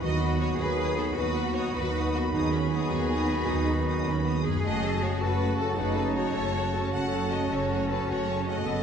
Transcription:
Already playing: harp D#3 B3 F#4 B4
0.01 double bass section D#2, trombone section D#3 F#3, french horn section B3 B4, viola section D#4 F#4, clarinet F#4, cello section F#4, violin section D#5 D#6, flute B5
0.22 viola section B3 D#4, violin section B5
0.40 viola section D#4 F#4, violin section C#5 D#6
0.57 double bass section D#2, trombone section D#3 F#3, viola section B3 D#4, french horn section B3 B4, clarinet F#4, cello section G#4, violin section B4 B5, flute B5
0.78 viola section D#4 F#4, violin section D#6
0.98 viola section B3 D#4, violin section A4 B5
1.16 double bass section D#2, trombone section D#3 F#3, french horn section B3 B4, viola section D#4 F#4, clarinet F#4, cello section F#4, violin section B4 D#6, flute B5
1.36 viola section B3 D#4, violin section B5
1.55 viola section D#4 F#4, violin section C#5 D#6
1.74 double bass section D#2, trombone section D#3 F#3, french horn section B3 B4, viola section B3 D#4, clarinet F#4, violin section B4 B5, flute B5
1.95 viola section D#4 F#4, violin section D#6
2.14 viola section B3 D#4, violin section F#4 B5
2.33 double bass section D#2, viola section D#4 F#4, cello section D#4, violin section G#4 D#6
2.53 viola section B3 D#4, cello section C#4, violin section B5
2.72 cello section B3, viola section D#4 F#4, violin section D#6
2.91 double bass section D#2, viola section B3 D#4, violin section B5
3.10 viola section D#4 F#4, violin section D#6
3.30 viola section B3 D#4, violin section B5
3.49 double bass section D#2, viola section D#4 F#4, cello section D#4, violin section D#6
3.68 viola section B3 D#4, violin section B5
3.88 viola section D#4 F#4, violin section D#6
4.07 double bass section D#2, viola section B3 D#4, cello section C#4, violin section B5
4.26 cello section B3, viola section D#4 F#4, violin section D#6
4.45 harp F#2, viola section B3 D#4, cello section G#4, violin section B5
4.50 harp C#4
4.55 harp F#4
4.59 harp A3
4.64 double bass section F#1, trombone section C#3 F#3, french horn section A3 C#4, viola section A3 F#4, clarinet F#4, violin section D#5 F#5, flute A5
4.83 viola section C#4 A4, violin section A5
5.01 viola section A3 F#4, violin section C#5 F#5
5.20 double bass section F#1, viola section C#4 A4, cello section F#4, violin section B4 A5
5.39 viola section A3 F#4, violin section F#5
5.59 viola section C#4 A4, violin section A4 A5
5.77 double bass section F#1, viola section A3 F#4, cello section D#4, violin section B4 F#5
5.97 viola section C#4 A4, violin section A5
6.15 viola section A3 F#4, violin section C#5 F#5
6.35 double bass section F#1, viola section C#4 A4, cello section C#4, violin section A5
6.55 cello section A3, viola section A3 F#4, violin section F#5
6.73 viola section C#4 A4, cello section C#4, violin section A5
6.93 double bass section F#1, trombone section C#3 F#3, viola section A3 F#4, french horn section C#4 A4, violin section F#5
7.12 viola section C#4 A4, violin section A5
7.32 viola section A3 F#4, violin section D#5 F#5
7.50 double bass section F#1, trombone section C#3 F#3, french horn section C#4 A4, viola section C#4 A4, violin section C#5 A5
7.70 viola section A3 F#4, violin section F#5
7.90 viola section C#4 A4, violin section B4 A5
8.07 double bass section F#1, trombone section C#3 F#3, viola section A3 F#4, french horn section C#4 A4, violin section C#5 F#5
8.28 viola section C#4 A4, violin section A5
8.47 viola section A3 F#4, violin section D#5 F#5
8.65 double bass section F#1, cello section B3, viola section C#4 A4, violin section A5

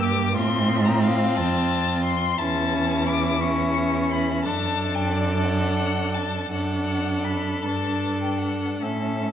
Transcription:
Already playing: cello G2, viola A#3, violin G4
0.03 violin D6
0.34 cello A2, viola C4, violin F4 C6
0.85 violin A#5
1.02 violin F5
1.36 cello F2, violin A5
2.04 violin C6
2.38 cello E2, viola C#4, violin E4 A5
3.07 violin D6
3.41 viola C#4, violin C#6
4.11 violin B5
4.44 cello F#2, viola D4, violin A4 A5
4.95 violin G5
5.11 violin D5
5.44 violin F#5
6.14 violin A5
6.51 cello F#2, viola D4, violin A4 F#5
7.25 violin B5
7.63 cello G2, viola D4, violin A5
8.22 violin G5
8.38 violin F#5
8.82 cello A2, viola C#4, violin A4 E5

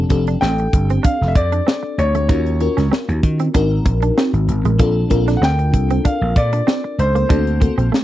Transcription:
Already playing: fm electric piano C4 D4 G4 A4
0.10 slap bass F1, fm electric piano C4 D4 G4 A4, muted clean electric guitar stroke, kick, closed hi-hat
0.27 clean electric guitar D4, closed hi-hat
0.41 slap bass A1, clean electric guitar C4, grand piano G5, snare
0.58 muted clean electric guitar stroke, closed hi-hat
0.73 slap bass G1, kick, closed hi-hat
0.90 clean electric guitar C4, closed hi-hat
1.03 clean electric guitar D4, grand piano F5, kick, closed hi-hat
1.21 slap bass F1, snare
1.28 grand piano E5
1.35 slap bass F2, grand piano D5, muted clean electric guitar stroke, kick, closed hi-hat
1.52 clean electric guitar D4, closed hi-hat
1.67 clean electric guitar C4, snare
1.83 muted clean electric guitar stroke
1.98 slap bass D2, grand piano C#5, closed hi-hat
2.15 clean electric guitar A3, closed hi-hat
2.29 slap bass D#2, fm electric piano C#4 F4 F#4 A#4, clean electric guitar D#4, kick, closed hi-hat
2.46 closed hi-hat
2.60 fm electric piano C#4 F4 F#4 A#4, muted clean electric guitar stroke, closed hi-hat
2.77 slap bass C#2, clean electric guitar C#4, snare, closed hi-hat
2.92 clean electric guitar C4, snare
3.09 slap bass D#2, muted clean electric guitar stroke, closed hi-hat
3.23 slap bass D#3, kick, closed hi-hat
3.39 clean electric guitar C4, closed hi-hat
3.54 slap bass G#1, fm electric piano C4 D#4 F#4 A#4, clean electric guitar D4, kick, closed hi-hat
3.85 slap bass A#1, muted clean electric guitar stroke, kick, closed hi-hat
4.02 clean electric guitar D4, closed hi-hat
4.18 clean electric guitar C4, snare
4.33 slap bass G#1, muted clean electric guitar stroke, closed hi-hat
4.48 slap bass G#1, closed hi-hat
4.65 slap bass A1, clean electric guitar G#3, closed hi-hat
4.78 slap bass A#1, clean electric guitar A#3, fm electric piano C4 D4 F4 A4, kick, closed hi-hat
5.10 slap bass A#1, fm electric piano C4 D4 F4 A#4, muted clean electric guitar stroke, kick, closed hi-hat
5.28 clean electric guitar D4, snare, closed hi-hat
5.37 grand piano F#5
5.41 slap bass D2, clean electric guitar C4, grand piano G5, snare
5.59 muted clean electric guitar stroke, closed hi-hat
5.74 slap bass C2, kick, closed hi-hat
5.90 clean electric guitar C4, closed hi-hat
6.05 clean electric guitar D4, grand piano F5, kick, closed hi-hat
6.21 slap bass A#1
6.36 slap bass A#2, grand piano D5, muted clean electric guitar stroke, kick, closed hi-hat
6.53 clean electric guitar D4, closed hi-hat
6.67 clean electric guitar C4, snare
6.84 muted clean electric guitar stroke
6.98 slap bass C#2, grand piano C5, closed hi-hat
7.15 clean electric guitar A#3, closed hi-hat
7.29 slap bass D2, fm electric piano A#3 C4 F#4 A4, clean electric guitar D4, kick, closed hi-hat
7.47 closed hi-hat
7.60 fm electric piano A#3 C4 F#4 A4, muted clean electric guitar stroke, kick, closed hi-hat
7.78 slap bass A#1, clean electric guitar C4, closed hi-hat
7.92 clean electric guitar A3, snare

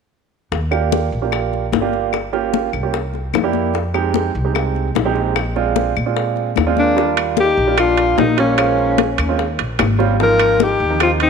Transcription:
0.52 upright bass D#2, high bongo, high conga
0.71 grand piano A#3 D4 F4 G4, high bongo, high conga, claves
0.92 high bongo, high conga
1.12 upright bass A#1
1.22 grand piano A#3 D4 F4 G4
1.32 high bongo, high conga, claves
1.53 high bongo, high conga
1.72 upright bass G1, high bongo, low bongo, high conga
1.81 grand piano A#3 D4 F4 G4
1.93 high bongo, high conga
2.13 high bongo, high conga, claves
2.33 grand piano A#3 C#4 F4 G4, high conga
2.54 high bongo, high conga
2.73 upright bass C2, high bongo, high conga, claves
2.83 grand piano A#3 C#4 F4 G4
2.94 high bongo, high conga
3.13 high bongo, high conga
3.34 upright bass F2, high bongo, low bongo, high conga, claves
3.43 grand piano A#3 D4 E4 G4
3.53 high bongo, high conga
3.74 high bongo, high conga
3.94 grand piano G#3 C4 D#4 G4, high bongo, high conga, claves
4.14 high bongo, high conga
4.35 upright bass C2
4.44 grand piano G#3 C4 D#4 G4
4.55 high bongo, high conga, claves
4.75 high bongo, high conga
4.95 upright bass A#1, high bongo, low bongo, high conga
5.05 grand piano G#3 C4 D#4 G4
5.16 high bongo, high conga
5.36 high bongo, high conga, claves
5.56 grand piano G#3 C4 D4 F4, high conga
5.76 high bongo, high conga
5.96 upright bass A#2, high bongo, high conga, claves
6.06 grand piano G#3 C4 D4 F4
6.16 high bongo, high conga
6.36 high bongo, high conga
6.56 upright bass D#2, high bongo, low bongo, high conga, claves
6.67 grand piano G#3 C4 D4 F4
6.77 trombone A#3, alto saxophone D4, high bongo, high conga
6.96 grand piano G3 A#3 D4 F4, high bongo, high conga
7.17 high bongo, high conga, high timbale, claves
7.37 trombone D#4, alto saxophone G4, high bongo, high conga
7.57 upright bass A#1
7.67 grand piano G3 A#3 D4 F4
7.78 trombone D4, alto saxophone F4, high bongo, high conga, high timbale, claves
7.97 high bongo, high conga, high timbale
8.18 upright bass A#1, trombone A#3, alto saxophone D#4, high bongo, low bongo, high conga, low timbale
8.37 grand piano G3 A#3 D4 F4, trombone A#3, alto saxophone C#4, high bongo, high conga, high timbale
8.58 grand piano G#3 C#4 F4 C5, high bongo, high conga, high timbale, claves
8.79 high conga
8.98 high bongo, high conga, high timbale
9.18 upright bass D#2, high bongo, high conga, high timbale, claves
9.29 grand piano G#3 C4 C#4 F4
9.39 high bongo, high conga
9.59 upright bass A#1, high bongo, high conga, high timbale
9.79 upright bass G#1, high bongo, low bongo, high conga, high timbale, low timbale, claves
9.99 grand piano G3 C4 C#4 F4, high bongo, high conga
10.20 grand piano F3 A#3 C4 D#4, trombone F4, alto saxophone A#4, high bongo, high conga
10.39 high bongo, high conga, high timbale, claves
10.60 trombone D#4, alto saxophone G4, high bongo, high conga
10.80 upright bass D#2
10.90 grand piano F3 A#3 C4 D#4
11.00 trombone C4, alto saxophone F4, high bongo, high conga, high timbale, claves
11.20 trombone C4, alto saxophone D#4, high bongo, high conga, high timbale

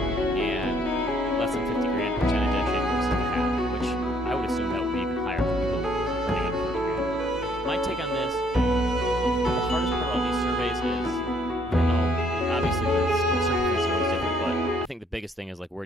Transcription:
Already playing: fm bass E1, violin E4, viola F#4, grand piano G#4
0.17 grand piano C#4, violin F#4
0.40 viola E4, violin E4, grand piano G#4
0.63 grand piano B3, frame drum
0.86 violin D#4
1.07 violin C#4, grand piano G#4
1.31 grand piano C#4
1.53 violin B3, grand piano G#4, frame drum
1.75 grand piano B3, violin C#4
1.99 violin D#4, grand piano G#4, frame drum
2.20 fm bass B1, grand piano B3, violin E4, viola G#4, frame drum
2.44 violin D#4
2.66 violin C#4, grand piano F#4
2.89 grand piano B3, violin B3, frame drum
3.11 grand piano F#4, frame drum
3.35 grand piano B3
3.58 grand piano F#4, viola F#4
3.80 grand piano B3, frame drum
4.03 viola E4
4.25 grand piano F#4
4.48 grand piano B3
4.71 grand piano E4, frame drum
4.93 grand piano B3
5.16 grand piano F#4, frame drum
5.38 fm bass A1, grand piano C#4, viola F#4, frame drum
5.84 viola G#4, grand piano A4
6.06 grand piano C#4, viola A4, frame drum
6.29 viola G#4, grand piano A4, frame drum
6.52 grand piano C#4, viola F#4
6.74 viola E4, grand piano A4
6.98 grand piano C#4, frame drum
7.19 viola B4
7.42 viola A4, grand piano A4
7.65 grand piano C#4, viola A4
7.88 grand piano A4, frame drum
8.11 grand piano C#4
8.33 grand piano A4, frame drum
8.54 fm bass B1, grand piano B3, viola B4, frame drum
9.01 grand piano F#4
9.24 grand piano B3, frame drum
9.45 grand piano F#4, viola A4, frame drum
9.69 grand piano B3, crotales F#7
9.86 crotales A7
9.91 grand piano F#4, viola G#4, frame drum
10.14 grand piano B3, frame drum
10.36 frame drum
10.59 grand piano F#4, frame drum
10.81 grand piano B3, viola F#4
11.04 grand piano E4, viola E4, frame drum
11.27 grand piano B3, frame drum
11.50 grand piano F#4, frame drum
11.72 fm bass E2, grand piano B3, violin E4, viola G#4, frame drum
12.18 grand piano G#4, crotales E7
12.40 grand piano C#4, violin F#4, frame drum
12.62 violin G#4, grand piano G#4, frame drum
12.84 grand piano C#4, violin A4
13.08 violin G#4, grand piano G#4, crotales D#7
13.31 grand piano B3, frame drum
13.53 violin F#4
13.75 violin E4, grand piano G#4, crotales F#7
14.00 grand piano C#4
14.22 violin D#4, grand piano G#4, frame drum
14.44 grand piano B3, violin E4
14.67 violin F#4, grand piano G#4, frame drum

